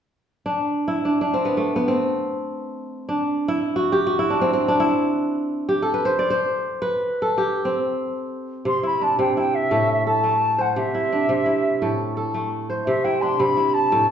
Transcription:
0.46 D4
0.88 E4
1.05 D4
1.21 D4
1.34 C4
1.45 B3
1.57 A3
1.76 B3
1.88 C4
3.09 D4
3.48 E4
3.76 F#4
3.92 G4
4.07 F#4
4.19 E4
4.30 D4
4.41 C4
4.53 C4
4.68 D4
4.80 E4
5.69 G4
5.82 A4
5.94 B4
6.05 C5
6.19 D5
6.30 C5
6.82 B4
7.22 A4
7.38 G4
7.65 C4
8.65 C3 C6
8.83 E4 B5
9.01 D4 A5
9.19 C3 G5
9.37 E4 G5
9.55 E5
9.71 A2 A4
9.92 E5
10.07 A4 A5
10.24 A3
10.58 C5 F#5
10.70 F#5
10.76 C3 E5
10.95 E4
11.12 D4
11.29 C3
11.46 E4
11.82 A2 A4
12.17 A4
12.34 A3
12.70 C5
12.86 C3 E5
13.04 E4 G5
13.22 D4 C6
13.40 C3 B5
13.57 E4
13.74 A5
13.92 A2 A4

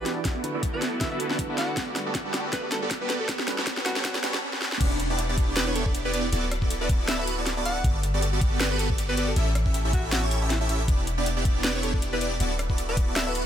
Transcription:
Already playing: E1 E3 G3 B3 D4 E4 F#4 G4, riser
0.00 D5
0.06 B3 D4 E4 G4 B4 D5, snare, closed hi-hat
0.25 D1 E3 A3 B3 E4 F#4 A4 D5, kick, snare, closed hi-hat
0.43 D3 D4 E4 F#4 B4, closed hi-hat
0.54 B3 E4 F#4 A4 D5
0.63 kick, closed hi-hat
0.72 D3 B3 D4 E4 F#4 A4 B4 D5
0.82 B3 E4 F#4 A4 D5, snare, closed hi-hat
1.00 D3 B3 D4 E4 F#4 A4 B4 D5 E5, kick, snare, closed hi-hat
1.11 B3 E4 F#4 A4 B4 E5
1.20 closed hi-hat
1.29 D3 B3 D4 E4 F#4 A4 B4 D5, snare
1.39 kick, closed hi-hat
1.48 D3 B3 D4 E4 F#4 A4 B4 D5
1.58 B3 E4 F#4 A4 D5 F#5, snare, closed hi-hat
1.77 G1 D3 G3 B3 F#4 G4 A4, kick, snare, closed hi-hat
1.95 G3 D4 F#4 A4 B4, snare, closed hi-hat
2.06 B3 F#4 G4 A4 D5
2.15 kick, snare, closed hi-hat
2.24 G3 B3 D4 F#4 G4 A4 B4 D5
2.34 B3 F#4 G4 A4 D5, snare, closed hi-hat
2.53 B3 F#4 B4 D5, kick, snare, closed hi-hat
2.63 B4
2.71 G3 D4 F#4 A4 B4, snare, closed hi-hat
2.82 B3 F#4 G4 A4 D5
2.91 kick, snare, closed hi-hat
3.00 G3 B3 D4 F#4 G4 A4 B4 D5
3.10 B3 F#4 G4 A4 B4 D5, snare, closed hi-hat
3.20 A4
3.29 A1 E3 B3 C#4 F#4 G4 A4 C#5, kick, snare, closed hi-hat
3.39 snare
3.47 G3 C#4 F#4 A4 B4, snare, closed hi-hat
3.58 B3 F#4 G4 A4 C#5, snare
3.67 C#5, kick, snare, closed hi-hat
3.77 snare
3.85 G3 C#4 F#4 A4 B4, snare, closed hi-hat
3.96 B3 F#4 G4 A4 C#5, snare
4.04 G3 B3 C#4 F#4 A4 B4, kick, snare, closed hi-hat
4.15 snare
4.23 G3 B3 C#4 F#4 G4 A4 B4 C#5, snare, closed hi-hat
4.34 snare
4.53 snare
4.62 snare
4.72 snare
4.81 E1 B3 D4 E4 G4 D5, kick, closed hi-hat, crash
5.00 closed hi-hat
5.10 B3 D4 E4 G4 D5
5.19 closed hi-hat
5.29 B3 D4 E4 G4 D5
5.38 B3 D4 E4 G4 D5, kick, closed hi-hat
5.57 B3 D4 E4 G4 B4 D5, snare, closed hi-hat
5.67 B3 D4 E4 G4 B4 C#5
5.76 A4, closed hi-hat
5.86 B3 D4 E4 G4 A4 D5, kick
5.95 closed hi-hat
6.05 B3 D4 E4 G4 B4 D5
6.13 B3 D4 E4 G4 B4 D5, closed hi-hat
6.32 D1 B3 E4 F#4 A4 D5, closed hi-hat
6.52 cross-stick, closed hi-hat
6.62 B3 E4 F#4 A4 D5, kick
6.71 closed hi-hat
6.81 B3 E4 F#4 A4 B4 D5
6.89 D5, kick, closed hi-hat
7.08 B3 E4 F#4 A4 D5 E5, snare, closed hi-hat
7.19 B3 E4 F#4 A4 B4 E5
7.27 closed hi-hat
7.38 B3 E4 F#4 A4 D5
7.46 snare, closed hi-hat
7.57 B3 E4 F#4 A4 D5
7.65 B3 E4 F#4 A4 D5 F#5, closed hi-hat
7.84 G1 B3 F#4 G4 A4 D5, kick, closed hi-hat
8.03 closed hi-hat
8.14 B3 F#4 G4 A4 D5
8.22 closed hi-hat
8.33 B3 F#4 G4 A4 D5
8.41 B3 F#4 G4 A4 D5, kick, closed hi-hat
8.60 B3 F#4 G4 A4 B4 D5, snare, closed hi-hat
8.71 B3 F#4 G4 A4 B4
8.79 A4, closed hi-hat
8.90 B3 F#4 G4 A4 D5, kick
8.98 closed hi-hat
9.09 B3 F#4 G4 A4 B4 D5
9.17 B3 F#4 G4 A4 B4 D5, closed hi-hat
9.28 A4
9.36 A1 C#4 E4 G4 A4 E5, closed hi-hat
9.55 cross-stick, closed hi-hat
9.66 C#4 E4 G4 A4 E5, kick
9.74 closed hi-hat
9.85 C#4 E4 G4 A4 E5
9.93 C#4 E4 F#4 G4 A4 E5, kick, closed hi-hat
10.12 C#4 E4 F#4 G4 A4 E5, snare, closed hi-hat
10.23 C#4 E4 G4 A4 C#5
10.31 closed hi-hat
10.42 C#4 E4 G4 A4 E5
10.50 E4, snare, closed hi-hat
10.61 C#4 E4 G4 A4 E5
10.69 C#4 E4 G4 A4 E5, closed hi-hat
10.88 E1 B3 D4 E4 G4 D5, kick, closed hi-hat
11.07 closed hi-hat
11.18 B3 D4 E4 G4 D5
11.26 closed hi-hat
11.37 B3 D4 E4 G4 D5
11.45 B3 D4 E4 G4 D5, kick, closed hi-hat
11.64 B3 D4 E4 G4 B4 D5, snare, closed hi-hat
11.75 B3 D4 E4 G4 B4 C#5
11.83 A4, closed hi-hat
11.94 B3 D4 E4 G4 A4 D5, kick
12.02 closed hi-hat
12.13 B3 D4 E4 G4 B4 D5
12.21 B3 D4 E4 G4 B4 D5, closed hi-hat
12.40 D1 B3 E4 F#4 A4 D5, closed hi-hat
12.59 cross-stick, closed hi-hat
12.70 B3 E4 F#4 A4 D5, kick
12.78 closed hi-hat
12.89 B3 E4 F#4 A4 B4 D5
12.97 B3 E4 F#4 A4 D5, kick, closed hi-hat
13.16 B3 E4 F#4 A4 D5 E5, snare, closed hi-hat
13.27 B3 E4 F#4 A4 B4 E5
13.35 closed hi-hat

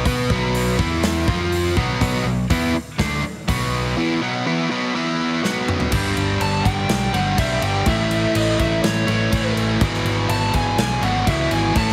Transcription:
0.05 B2 B3 F#4 B4, kick, open hi-hat
0.30 B1 B2 F#3 B3, kick
0.55 open hi-hat
0.78 E2 E3 B3 E4, kick
1.03 snare, open hi-hat
1.28 F2 F3 C4 F4, kick
1.52 open hi-hat
1.76 B1 B2 F#3 B3, kick
2.00 B1 B2 F#3 B3, kick, open hi-hat
2.25 B1 B2 F#3
2.50 E2 E3 B3 E4, kick, open hi-hat
2.74 muted picked electric bass stroke, muted overdriven electric guitar stroke
2.98 D2 D3 A3 D4, kick, snare, open hi-hat
3.24 muted overdriven electric guitar stroke, muted picked electric bass stroke
3.48 B1 B2 F#3 B3, kick, open hi-hat
3.97 E3 B3 E4
4.21 B2 F#3 B3
4.46 E3 B3 E4
4.70 B2 F#3 B3
4.94 E3 B3 E4
5.43 B2 F#3 B3, snare
5.68 mid tom
5.80 floor tom
5.92 G1 G2 D3 G3, kick, crash
6.17 G1, crash
6.41 G1 A5, crash
6.65 G1 G5, kick, crash
6.89 B1, snare, crash
7.13 G1 G2 D3 G3 F#5, crash
7.37 B1 G2 D3 G3 E5, kick, crash
7.61 G1 G5, crash
7.86 A1 A2 E3 A3 E5, kick, crash
8.11 crash
8.35 A1 D#5, crash
8.59 A1 E5, kick, crash
8.83 A1 C#5, snare, crash
9.07 A1 A2 E3 A3, crash
9.31 A1 A2 E3 A3, kick, crash
9.56 A1, crash
9.80 G#1 E2 B2 E3, kick, crash
9.94 snare
10.05 G#1, crash
10.29 G#1 A5, crash
10.54 G#1 G#5, kick, crash
10.78 B1 G#5, snare, crash
11.01 G#1 E2 B2 E3 F#5, crash
11.26 C#2 E2 B2 E3 E5, kick, crash
11.50 G#1 G#5, crash
11.75 A1 A2 E3 A3 A5, kick, crash
11.89 snare

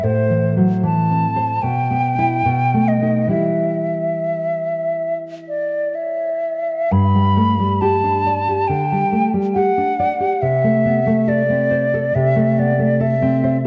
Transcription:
0.03 A2 C5
0.30 E3
0.57 F#3
0.83 E3 A5
1.10 C4
1.36 C5
1.62 B2 G5
1.91 B3
2.18 B3 E4
2.45 B2
2.74 A3
2.88 D#5
3.02 A3 D#4
3.27 E3 G3 E4
3.31 E5
5.48 D5
5.95 E5
6.91 G2 B5
7.15 G3
7.37 A3
7.59 G3
7.81 G4 A5
8.03 D4
8.26 D5
8.48 G4
8.68 D3 G5
8.92 G3
9.12 A3
9.34 G3
9.54 G4 F#5
9.78 D4
9.99 D5
10.20 G4
10.42 C3 E5
10.64 A3
10.85 B3
11.07 A3
11.28 A4 D5
11.50 C4
11.71 C5
11.94 A4
12.15 C3 E5
12.36 A3
12.58 B3 D5
12.79 A3
13.00 A4 E5
13.22 C4
13.44 C5

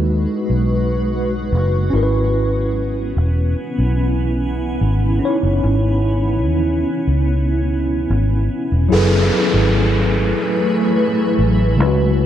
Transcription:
Already playing: D#2 G#3 D#4 F#4 B4
0.50 B1
1.52 F#1
1.90 G#1 B3 C#4 E4
1.96 A#4
2.03 B4
3.17 E1
3.79 B1
4.81 G#1
5.19 C#4 D#4
5.25 E4 C#5
5.43 F#1
5.64 G#1
6.46 D#2
7.07 C#2
8.10 G#1
8.72 E1
8.89 F#1 F#3 A3 E4 G#4 B4 G#5, downlifter
8.93 A4 B4
9.54 G#1
11.39 A1
11.76 C#2 C#3 G#3 B3 F#4
11.80 E4 B4
11.87 F#4

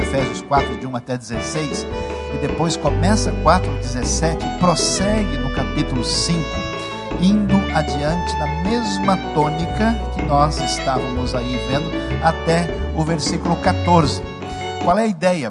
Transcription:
0.00 D2 F#3 A3 D4 F#4 D5
0.18 D2 F#3 A3 D4 F#4 D5, high bongo, claves
0.56 D2 F#3 A3 D4 F#4 D5, high bongo, claves
1.33 D2 D3 E3 F#3 A3 E4 F#4 D5 E5, high bongo
1.54 C#5
1.71 D3 F#3 A3 E4 F#4 A4 D5, high bongo
1.91 A1 A3 A4 B4 D5, high bongo
2.00 D2
2.10 B4, muted nylon-string guitar stroke, high bongo
2.29 A3 A4 D5, high bongo
2.49 D2 F#3 A3 E4 F#4, high bongo, low bongo
2.68 F#3 G3 A3 E4 F#4 G4 G5, high bongo
2.87 G1 B2 D3 G3 B3 G4 A4, high bongo
3.06 B3 B4 D5, high bongo
3.25 B2 D3 G3 B3 G4, high bongo
3.44 D2 G3 G4 G5, high bongo
3.54 G1
3.64 muted nylon-string guitar stroke, high bongo
3.83 B3 B4 D5, high bongo
4.02 B1 D3 G3 B3 G4, high bongo, low bongo
4.21 D3 G3 G#3 B3 G4 G#4 G#5
4.40 E1 B2 D3 G#3 B3 E4 G#4 F#5 G#5, high bongo
4.60 E5
4.79 B2 D3 G#3 B3 E4 B4 D5, high bongo
4.99 B1 B3 B4 D5, high bongo
5.08 E1
5.18 D5, muted nylon-string guitar stroke, high bongo
5.37 B3 B4 D5, high bongo
5.57 E1 D3 G#3 B3 E4, high bongo, low bongo
5.76 D3 E3 G#3 B3 E4 E5, high bongo
5.94 A1 E3 A3 C#4 E4 B4, high bongo
6.14 A3 A4 C#5, high bongo
6.33 E3 A3 C#4 E4, high bongo
6.53 E2 E3 E4 E5, high bongo
6.63 A1
6.72 muted nylon-string guitar stroke, high bongo
6.91 A3 A4 C#5, high bongo
7.10 A1 E3 A3 C#4 E4, high bongo, low bongo
7.29 D3 A3 C#4 D4 E4 D5
7.48 D2 D3 A3 D4 F#4 D5, high bongo
7.69 F#5, claves
7.87 D3 F#3 A3 D4 F#4 A4, high bongo
8.07 A1 F#3 F#4 A4 A5, high bongo
8.17 D2
8.25 muted nylon-string guitar stroke, high bongo
8.45 F#3 F#4 A4, high bongo, claves
8.64 D2 D3 A3 D4 F#4 A5, high bongo, low bongo
8.83 D3 A3 D4 F#4 D5, high bongo
9.02 B1 B2 D3 B3 D4 F#4 G5, high bongo, claves
9.23 F#3 F#4 B4 F#5, high bongo
9.41 B2 D3 B3 D4 F#4 F#5, high bongo, claves
9.61 F#2 D3 D4 D5 F#5, high bongo
9.71 B1
9.80 muted nylon-string guitar stroke, high bongo
9.99 F#3 F#4 B4, high bongo
10.18 B1 D3 B3 D4 F#4, high bongo, low bongo, claves
10.37 D3 E3 B3 D4 E4 F#4 E5
10.57 A1 E3 A3 C#4 E4 E5 F#5, high bongo
10.76 E5, claves
10.96 E3 A3 C#4 E4 A4 C#5, high bongo
11.15 E2 A3 A4 B4 C#5, high bongo
11.25 A1
11.34 C#5, muted nylon-string guitar stroke, high bongo
11.53 A3 A4 C#5, high bongo, claves
11.72 A1 E3 A3 C#4 E4, high bongo, low bongo
11.91 D3 A3 C#4 D4 E4 D5, high bongo
12.11 D2 D3 A3 D4 F#4, high bongo, claves
12.30 F#3 F#4 A4, high bongo
12.48 D3 A3 D4 F#4, high bongo, claves
12.69 A1 D3 D4 D5, high bongo
12.78 D2
12.87 muted nylon-string guitar stroke
13.07 F#3 F#4 A4, low bongo
13.26 D2 D3 A3 D4 F#4, low bongo, claves
13.45 C#3 A3 C#4 D4 F#4 C#5, low bongo
13.64 F#2 C#3 F#3 A3 C#4 F#4 C#5, high bongo
13.85 claves
14.02 F#2 C#3 F#3 A3 C#4 F#4 A4, high bongo
14.22 F#2 C#5, high bongo
14.41 C#3 C#4 C#5 F#5, muted nylon-string guitar stroke, high bongo
14.51 F#2
14.61 F#3 F#4 A4, high bongo, claves
14.80 F#3 A3 C#4 F#4, high bongo, low bongo

